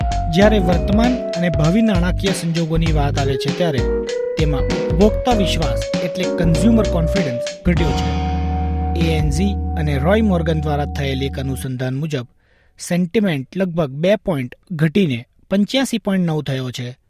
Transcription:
0.00 0.45 F5 loud
0.00 kick medium
0.11 0.28 F#1 medium
0.11 closed hi-hat medium
0.41 0.68 A1 loud
0.41 1.29 G3 medium
0.41 1.29 B3 medium
0.41 1.29 C#4 medium
0.41 1.29 F#4 medium
0.41 0.51 G4 medium
0.41 kick loud
0.41 closed hi-hat medium
0.45 1.33 A4 medium
0.45 0.75 F#5 medium
0.72 0.89 C#2 loud
0.72 1.06 D#5 loud
0.72 kick medium
0.72 closed hi-hat medium
0.93 kick medium
1.04 1.93 E5 medium
1.04 snare medium
1.04 closed hi-hat medium
1.33 closed hi-hat medium
1.54 1.63 A1 medium
1.54 kick medium
1.64 closed hi-hat medium
1.95 2.21 G1 medium
1.95 kick medium
1.95 closed hi-hat medium
2.26 snare loud
2.26 closed hi-hat medium
2.56 closed hi-hat medium
2.75 2.85 F#1 medium
2.86 3.29 G#1 loud
2.86 kick loud
2.86 closed hi-hat medium
3.14 3.18 G4 medium
3.14 closed hi-hat medium
3.19 3.75 G#4 medium
3.48 snare medium
3.48 closed hi-hat medium
3.77 4.02 G#3 medium
3.77 4.02 B3 medium
3.77 4.02 D#4 medium
3.77 4.02 F#4 medium
3.77 4.03 A#4 medium
3.77 3.90 A#4 medium
3.77 kick medium
3.77 closed hi-hat medium
4.07 4.10 A#4 medium
4.07 4.55 B4 medium
4.07 closed hi-hat medium
4.39 kick medium
4.39 closed hi-hat medium
4.58 4.69 F#1 medium
4.58 5.02 B4 medium
4.69 4.94 G#3 medium
4.69 4.94 B3 medium
4.69 4.94 D#4 medium
4.69 4.94 F#4 medium
4.69 4.95 A#4 medium
4.69 snare loud
4.69 closed hi-hat medium
4.90 kick medium
5.00 5.18 F1 medium
5.00 5.32 C#5 medium
5.00 closed hi-hat medium
5.31 5.58 F1 loud
5.31 5.56 G#3 medium
5.31 5.56 B3 medium
5.31 5.56 D#4 medium
5.31 5.56 F4 medium
5.31 5.56 B4 medium
5.31 5.45 D#5 loud
5.31 closed hi-hat medium
5.62 5.79 G#1 medium
5.62 6.51 C#5 loud
5.62 closed hi-hat medium
5.82 closed hi-hat medium
5.94 snare loud
5.94 closed hi-hat medium
6.22 6.47 G#3 medium
6.22 6.47 C#4 medium
6.22 6.48 D4 medium
6.22 6.48 F#4 medium
6.22 6.48 A#4 medium
6.22 closed hi-hat medium
6.44 6.55 F1 medium
6.53 6.80 A#1 loud
6.53 6.92 G#3 medium
6.53 6.93 A#3 medium
6.53 6.93 D4 medium
6.53 6.93 F#4 medium
6.53 6.93 A#4 medium
6.53 6.56 C#5 medium
6.53 7.43 D5 medium
6.53 closed hi-hat medium
6.85 7.11 B1 medium
6.85 closed hi-hat medium
7.16 snare loud
7.16 closed hi-hat medium
7.47 closed hi-hat medium
7.66 7.75 C#2 medium
7.74 11.61 D#2 loud
7.74 11.58 F#3 medium
7.74 11.60 C#4 medium
7.74 11.61 D#4 medium
7.74 kick loud
7.74 crash medium
7.78 11.62 F3 medium
7.78 11.64 A#4 medium
7.78 11.62 F#5 medium
9.01 snare medium
9.19 kick medium

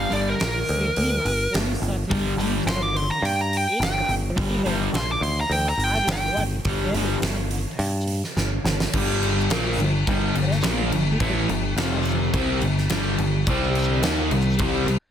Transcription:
0.00 0.11 F5 medium
0.10 0.33 G1 medium
0.10 0.33 G2 medium
0.10 0.34 D3 medium
0.10 0.34 G3 loud
0.10 0.26 D5 medium
0.10 open hi-hat medium
0.30 0.42 A#4 medium
0.40 0.62 A#1 medium
0.40 1.52 A#4 loud
0.40 snare loud
0.40 open hi-hat medium
0.69 0.90 D2 medium
0.69 open hi-hat medium
0.96 1.18 D2 medium
0.96 open hi-hat medium
1.25 1.46 G1 medium
1.25 open hi-hat medium
1.54 1.75 G1 medium
1.54 snare loud
1.54 open hi-hat medium
1.82 2.03 G1 medium
1.82 open hi-hat medium
2.10 2.32 G1 loud
2.10 2.33 G2 medium
2.10 2.33 D3 medium
2.10 2.33 G3 loud
2.10 kick loud
2.10 open hi-hat medium
2.37 2.59 G1 medium
2.37 2.61 G2 medium
2.37 2.61 D3 medium
2.37 2.62 G3 loud
2.37 open hi-hat medium
2.66 3.09 G1 medium
2.66 2.82 C6 loud
2.66 snare loud
2.66 open hi-hat medium
2.82 2.96 D6 medium
2.96 3.10 C6 medium
2.96 open hi-hat medium
3.11 3.24 A#5 medium
3.22 3.65 G2 medium
3.22 3.38 G5 medium
3.22 open hi-hat medium
3.41 3.53 A#5 loud
3.53 open hi-hat medium
3.57 3.82 G5 medium
3.80 4.01 G1 loud
3.80 snare loud
3.80 open hi-hat medium
3.84 4.10 G5 loud
4.09 4.30 G1 medium
4.09 open hi-hat medium
4.36 4.59 G1 medium
4.36 4.60 G2 medium
4.36 4.60 D3 medium
4.36 4.60 G3 loud
4.36 kick loud
4.36 open hi-hat medium
4.66 4.87 G1 medium
4.66 4.88 G2 medium
4.66 4.89 D3 loud
4.66 4.89 G3 loud
4.66 open hi-hat medium
4.93 5.15 A#1 medium
4.93 5.09 C6 medium
4.93 snare loud
4.93 open hi-hat medium
5.12 5.23 D6 medium
5.21 5.43 D2 medium
5.21 5.37 C6 loud
5.21 open hi-hat medium
5.41 5.52 A#5 loud
5.49 5.71 D2 medium
5.49 5.66 G5 loud
5.49 open hi-hat medium
5.69 5.84 A#5 loud
5.77 5.99 G1 medium
5.77 open hi-hat medium
5.84 6.09 G5 medium
5.94 snare soft
6.07 6.29 G1 medium
6.07 snare loud
6.07 open hi-hat medium
6.13 6.38 G5 loud
6.37 6.58 G1 medium
6.37 open hi-hat medium
6.65 6.86 G1 medium
6.65 6.88 G2 medium
6.65 6.88 D3 loud
6.65 6.89 G3 loud
6.65 kick loud
6.65 open hi-hat medium
6.93 7.15 G1 medium
6.93 7.17 G2 loud
6.93 7.17 D3 medium
6.93 7.18 G3 loud
6.93 open hi-hat medium
7.22 7.64 G1 medium
7.22 snare loud
7.22 open hi-hat medium
7.51 open hi-hat medium
7.79 8.21 G2 loud
7.79 open hi-hat medium
8.07 open hi-hat medium
8.24 snare soft
8.37 8.57 G1 medium
8.37 snare medium
8.64 8.85 G1 medium
8.64 snare medium
8.80 snare medium
8.93 9.46 G1 medium
8.93 9.49 G2 loud
8.93 9.49 D3 medium
8.93 9.49 G3 loud
8.93 kick loud
8.93 crash loud
8.93 crash medium
9.23 crash medium
9.50 9.76 A#1 medium
9.50 9.78 A#2 loud
9.50 9.78 F3 loud
9.50 9.78 A#3 loud
9.50 snare loud
9.50 crash medium
9.77 10.03 G1 medium
9.77 10.02 G2 medium
9.77 10.02 D3 medium
9.77 crash medium
10.07 10.33 G1 loud
10.07 10.34 G2 loud
10.07 10.34 D3 loud
10.07 10.35 G3 loud
10.07 kick loud
10.07 crash medium
10.35 10.61 G1 medium
10.35 10.58 G2 medium
10.35 10.58 D3 medium
10.35 crash medium
10.51 snare soft
10.63 10.89 A#1 loud
10.63 10.90 A#2 medium
10.63 10.90 F3 medium
10.63 10.91 A#3 loud
10.63 snare loud
10.63 crash loud
10.90 11.17 G1 medium
10.90 11.14 G2 medium
10.90 11.14 D3 medium
10.90 crash medium
11.20 11.46 A1 medium
11.20 11.47 A2 loud
11.20 11.48 E3 loud
11.20 11.48 A3 loud
11.20 kick loud
11.20 crash medium
11.49 11.75 G1 medium
11.49 11.71 G2 medium
11.49 11.71 D3 medium
11.49 crash medium
11.76 12.29 F1 loud
11.76 12.33 F2 loud
11.76 12.32 C3 loud
11.76 12.33 F3 loud
11.76 snare loud
11.76 crash medium
12.05 crash medium
12.33 12.60 C2 loud
12.33 12.61 C3 loud
12.33 12.61 G3 loud
12.33 12.61 C4 loud
12.33 kick loud
12.33 crash medium
12.61 12.88 G1 medium
12.61 12.84 G2 medium
12.61 12.84 D3 medium
12.61 crash medium
12.78 snare soft
12.90 13.16 G1 loud
12.90 13.17 G2 medium
12.90 13.18 D3 loud
12.90 13.18 G3 loud
12.90 snare loud
12.90 crash medium
13.18 13.44 G1 medium
13.18 13.41 G2 medium
13.18 13.41 D3 medium
13.18 crash medium
13.47 14.00 C2 loud
13.47 14.03 C3 medium
13.47 14.03 G3 loud
13.47 14.04 C4 loud
13.47 kick loud
13.47 crash medium
13.75 crash medium
14.02 14.29 D#2 loud
14.02 14.31 D#3 medium
14.02 14.31 A#3 loud
14.02 14.31 D#4 loud
14.02 snare loud
14.02 crash medium
14.31 14.57 C2 medium
14.31 14.54 C3 medium
14.31 14.55 G3 medium
14.31 crash medium
14.59 14.86 C2 loud
14.59 14.87 C3 loud
14.59 14.87 G3 loud
14.59 14.88 C4 loud
14.59 kick loud
14.59 crash medium
14.86 14.99 C2 medium
14.86 14.99 C3 medium
14.86 14.99 G3 medium
14.86 crash medium

